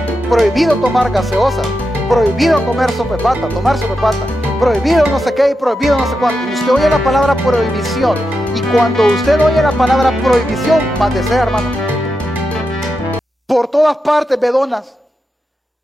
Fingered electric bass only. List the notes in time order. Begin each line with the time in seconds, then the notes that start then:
Already playing: D2
0.55 A1
0.86 A1
1.02 G1
1.79 B1
2.26 E2
3.04 B1
3.35 A1
3.50 G1
4.28 D2
4.74 D2
5.05 D2
5.83 D2
5.99 D2
6.77 B1
7.23 E2
8.00 G2
8.47 G2
9.24 D2
9.71 D2
10.49 A1
10.80 A1
10.95 G1
11.73 G2
12.20 E2
12.98 G2